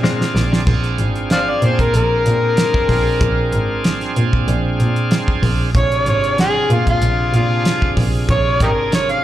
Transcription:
Already playing: tonewheel organ C4 D4 F4 G#4
0.03 clean electric guitar A#2 G#3 C4 D4, tonewheel organ F5, snare
0.21 snare
0.35 double bass A#1, tonewheel organ D5, muted clean electric guitar stroke, snare
0.52 muted clean electric guitar stroke, snare
0.65 double bass A#1, tonewheel organ C4 D4 F4 G#4, kick, crash
0.84 closed hi-hat
0.98 double bass G#1, closed hi-hat
1.16 closed hi-hat
1.30 harmonica C5 D5 F5, snare, closed hi-hat
1.50 harmonica D5
1.62 double bass A#2, harmonica C5, closed hi-hat
1.79 harmonica A#4, kick, closed hi-hat
1.94 double bass A#1, harmonica A#4, closed hi-hat
2.26 double bass A#2, closed hi-hat
2.57 snare, closed hi-hat
2.74 kick
2.89 double bass A#1, kick, open hi-hat
3.21 double bass A#1, kick, closed hi-hat
3.52 double bass G#1, closed hi-hat
3.84 snare, closed hi-hat
4.01 snare, closed hi-hat
4.16 double bass A#2, closed hi-hat
4.33 kick
4.48 double bass A#1, closed hi-hat
4.79 double bass A#2, closed hi-hat
4.96 closed hi-hat
5.11 snare, closed hi-hat
5.28 kick
5.43 double bass A#1, kick, open hi-hat
5.74 double bass A#1, tonewheel organ C3 D4 F4 G#4, harmonica C#5, kick, closed hi-hat
5.92 closed hi-hat
6.06 double bass G#1, harmonica C#5, closed hi-hat
6.24 closed hi-hat
6.38 harmonica G#4, snare, closed hi-hat
6.70 double bass A#2, harmonica F4, closed hi-hat
6.87 harmonica F4, kick, closed hi-hat
7.02 double bass A#1, closed hi-hat
7.33 double bass A#2, harmonica F4, closed hi-hat
7.65 snare, closed hi-hat
7.82 kick
7.97 double bass A#1, kick, snare, open hi-hat
8.29 double bass A#1, harmonica C#5, kick, closed hi-hat
8.60 double bass G#1, harmonica D#4 G4 A#4, kick, closed hi-hat
8.92 harmonica C#5, snare, closed hi-hat
9.09 harmonica F5, closed hi-hat

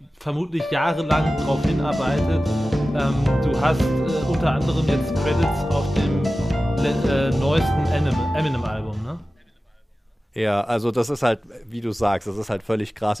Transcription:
0.60 grand piano D5
1.09 picked electric bass D2, tonewheel organ D3 A3 C4 F4, tine electric piano F3 A3 C4 D4 A4, grand piano F5, kick, closed hi-hat, muted conga
1.18 grand piano G5
1.26 grand piano F5
1.38 picked electric bass D2, open hi-hat, muted conga
1.63 picked electric bass D3, kick, snare, closed hi-hat, high conga
1.91 grand piano E5, open hi-hat, low conga
2.07 picked electric bass D2
2.17 picked electric bass F2, grand piano D5, kick, closed hi-hat
2.45 picked electric bass A2, open hi-hat, muted conga
2.73 picked electric bass D3, kick, snare, closed hi-hat, high conga
2.88 high conga
2.99 picked electric bass D2, open hi-hat
3.15 picked electric bass A#1
3.25 picked electric bass C2, tonewheel organ E3 A#3 C4 G4, tine electric piano G3 A#3 C4 D#4 A#4, grand piano C5, kick, closed hi-hat, muted conga
3.33 tine electric piano E4
3.53 picked electric bass C2, open hi-hat, muted conga
3.79 picked electric bass C3, grand piano C5, kick, snare, closed hi-hat, high conga
4.08 open hi-hat, low conga
4.22 picked electric bass C2
4.34 picked electric bass D2, kick, closed hi-hat
4.61 picked electric bass C2, open hi-hat, muted conga
4.88 picked electric bass C3, grand piano D5, kick, snare, closed hi-hat, high conga
5.04 high conga
5.15 picked electric bass G1, tonewheel organ F3 D4 G4, tine electric piano G3 A#3 D4 F4 A4, open hi-hat
5.24 tine electric piano A#4
5.31 picked electric bass F1
5.42 picked electric bass G1, grand piano F5, kick, closed hi-hat, muted conga
5.70 picked electric bass G1, open hi-hat, muted conga
5.96 picked electric bass G2, kick, snare, closed hi-hat, high conga
6.24 grand piano E5, open hi-hat, low conga
6.39 picked electric bass A1
6.50 picked electric bass A#1, grand piano F5, kick, closed hi-hat
6.77 picked electric bass D2, tine electric piano G3 A#3 D4 F4 A#4, open hi-hat, muted conga
7.04 picked electric bass G2, kick, snare, closed hi-hat, high conga
7.20 high conga
7.31 picked electric bass G1, open hi-hat
7.47 picked electric bass G1
7.58 picked electric bass F1, tonewheel organ F3 A3 E5, tine electric piano G3 C4 E4 F4 A4, grand piano G5, kick, closed hi-hat, muted conga
7.85 picked electric bass F1, open hi-hat, muted conga
8.11 picked electric bass F2, grand piano A5, kick, snare, closed hi-hat, high conga
8.39 open hi-hat, low conga
8.54 picked electric bass F1
8.65 picked electric bass G1, kick, closed hi-hat
8.93 picked electric bass F1, open hi-hat, muted conga
9.19 picked electric bass F2, kick, snare, high conga
9.34 snare, high conga
9.47 picked electric bass C2, snare
9.62 picked electric bass G1, snare

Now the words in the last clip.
vermutlich jahrelang drauf hinarbeitet. Ähm, du hast äh, unter anderem jetzt Credits auf dem äh, neuesten Eminem-Album, ne? Ja, also das ist halt, wie du sagst, das ist halt völlig krass.